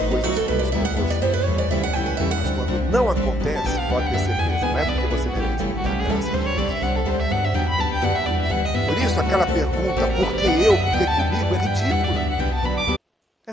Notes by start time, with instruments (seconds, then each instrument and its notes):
0.00 sub bass A1, steel-string acoustic guitar B2 F#3 A3 D#4 F#4 B4
0.11 steel-string acoustic guitar D#4
0.24 sub bass B1, steel-string acoustic guitar B2 F#3 A3 D#4 F#4 B4
0.36 sub bass B1, steel-string acoustic guitar A4
0.48 sub bass C2, steel-string acoustic guitar C3 G3 B3 E4 G4 B4
0.59 steel-string acoustic guitar D5
0.72 sub bass D2, steel-string acoustic guitar C3 G3 B3 E4 G4 E5
0.85 steel-string acoustic guitar F#5
0.96 sub bass E2, steel-string acoustic guitar C3 G3 B3 E4 G4 E5
1.10 steel-string acoustic guitar D5
1.22 sub bass F#2, steel-string acoustic guitar C3 G3 B3 E4 G4 C5
1.33 steel-string acoustic guitar B4
1.43 sub bass E2, steel-string acoustic guitar C#3 C#5
1.48 steel-string acoustic guitar E3 G3 A3 C#4 E4 G4 A4
1.58 steel-string acoustic guitar D5
1.71 sub bass D2, steel-string acoustic guitar C#3 E3 G3 A3 C#4 E4 G4 A4 E5
1.83 steel-string acoustic guitar F#5
1.93 sub bass C#2, steel-string acoustic guitar C#3 E3 G3 A3 G4 G5
1.98 steel-string acoustic guitar C#4 E4 A4
2.06 steel-string acoustic guitar B4
2.17 sub bass E2, steel-string acoustic guitar C#3 E3 G3 A3 C#4 E4 G4 A4 E5
2.31 steel-string acoustic guitar F#5
2.43 sub bass D2, steel-string acoustic guitar D3 G3 C4 D4 G4
2.67 sub bass C2, steel-string acoustic guitar D3 G3 C4 D4 G4
2.91 sub bass B1, steel-string acoustic guitar D3 G3 C4 D4 G4
3.15 sub bass A1, steel-string acoustic guitar D3 G3 C4 D4 G4
3.40 sub bass G1, steel-string acoustic guitar D3 F#3 B3 D4 G4
3.55 violin A5
3.63 sub bass B1, steel-string acoustic guitar D3 F#3 B3 D4 G4, violin G5
3.79 violin F5
3.87 sub bass D2, steel-string acoustic guitar D3 F#3 B3 D4 G4
3.91 violin F#5
3.99 violin G5
4.06 violin F#5
4.12 sub bass F#2, steel-string acoustic guitar D3 F#3 B3 D4 G4, violin E5
4.28 violin G5
4.37 sub bass E2, steel-string acoustic guitar E3 B3 D4 G#4 B4, violin G#5
4.51 violin F#5
4.61 sub bass D2, steel-string acoustic guitar E3 B3 D4 G#4 B4, violin G#5
4.77 violin E5
4.85 sub bass C2, steel-string acoustic guitar E3 B3 D4 G#4 B4, violin D5
4.98 violin B4
5.06 steel-string acoustic guitar E3 B3, violin G#4
5.10 sub bass B1, steel-string acoustic guitar D4 G#4 B4, violin E4
5.28 violin F#4
5.35 sub bass A1, steel-string acoustic guitar C#3 E3 G3 A3 C#4 E4 G4 A4
5.40 violin G4
5.58 sub bass G1, steel-string acoustic guitar C#3 E3 G3 A3 C#4 E4 G4 A4
5.77 violin F#4
5.83 sub bass B1, steel-string acoustic guitar C#3 E3 G3 A3 C#4 E4 G4 A4, violin G4
6.00 violin G#4
6.07 sub bass C#2, steel-string acoustic guitar C#3 E3 G3 A3 C#4 E4 G4 A4
6.11 violin A4
6.21 sub bass C#2, violin B4
6.32 sub bass D2, steel-string acoustic guitar D3 G3 C4 D4 G4, violin C5
6.47 violin C#5
6.56 sub bass B1, steel-string acoustic guitar D3 G3 C4 D4 G4, violin D5
6.70 sub bass B1, violin E5
6.81 sub bass C2, steel-string acoustic guitar D3 G3 C4 D4 G4, violin F#5
6.96 violin A4
7.05 sub bass D2, steel-string acoustic guitar D3 G3 C4 D4 G4, violin C5
7.20 violin E5
7.29 sub bass G2, steel-string acoustic guitar D3 F#3 B3 D4 G4, violin F#5
7.45 violin E5
7.53 sub bass E2, steel-string acoustic guitar D3 F#3 B3 D4 G4, violin G5
7.69 violin B5
7.77 sub bass D2, steel-string acoustic guitar D3 F#3 B3 D4 G4, violin A5
7.94 violin G5
8.02 sub bass F#2, steel-string acoustic guitar D3 F#3 B3 D4 G4, violin F#5
8.16 sub bass F#2, violin E5
8.26 sub bass E2, steel-string acoustic guitar E3 G3 B3 D4 E4 G4 B4, violin D5
8.42 violin E5
8.50 sub bass D2, steel-string acoustic guitar E3 G3 B3 D4 E4 G4 B4, violin F#5
8.65 violin D#5
8.74 sub bass G2, steel-string acoustic guitar E3 G3 B3 D4 E4 G4 B4, violin E5
8.88 sub bass G2, violin B4
8.99 sub bass E2, steel-string acoustic guitar E3 G3 B3 D4 E4 G4 B4, violin G4
9.13 violin F#4
9.23 sub bass D2, steel-string acoustic guitar D3 A3 C4 F#4 A4
9.37 sub bass D2
9.47 sub bass C2, steel-string acoustic guitar D3 A3 C4 F#4 A4
9.71 sub bass B1, steel-string acoustic guitar D3 A3 C4 F#4 A4
9.87 violin F#4
9.96 sub bass A1, steel-string acoustic guitar D3 A3 C4 F#4 A4, violin G4
10.12 violin A#4
10.20 sub bass G1, steel-string acoustic guitar D3 F#3 B3 D4 G4, violin B4
10.36 violin D5
10.44 sub bass B1, steel-string acoustic guitar D3 F#3 B3 D4 G4
10.48 violin F#5
10.59 violin D#5
10.68 sub bass F#2, steel-string acoustic guitar D3 F#3 B3 D4 G4, violin E5
10.84 violin F#5
10.92 sub bass D2, steel-string acoustic guitar D3 F#3 B3 D4 G4, violin G5
11.08 violin A5
11.16 sub bass E2, steel-string acoustic guitar E3 G3 B3 D4 E4 G4 B4, violin G5
11.32 violin B4
11.39 sub bass F#2, steel-string acoustic guitar E3 G3 B3 D4 E4 G4 B4, violin D5
11.55 violin F#5
11.64 sub bass G2, steel-string acoustic guitar E3 G3 B3 D4 E4 G4 B4, violin G5
11.79 violin E5
11.88 sub bass E2, steel-string acoustic guitar E3 G3 B3 D4 E4 G4 B4, violin F#5
12.04 violin D5
12.13 sub bass D2, steel-string acoustic guitar D3 F#3 B3 D4 G4, violin E5
12.30 violin F#5
12.38 sub bass C2, steel-string acoustic guitar D3 F#3 B3 D4 G4, violin G5
12.54 violin A5
12.62 sub bass B1, steel-string acoustic guitar D3 F#3 B3 D4 G4, violin B5
12.78 violin D6
12.87 sub bass D2, steel-string acoustic guitar D3 F#3 B3 D4 G4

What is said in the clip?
coisas ruins conosco. Mas quando não acontece, pode ter certeza, não é porque você merece, é a graça de Deus agindo. Por isso, aquela pergunta, por que eu, por que comigo, é ridícula. É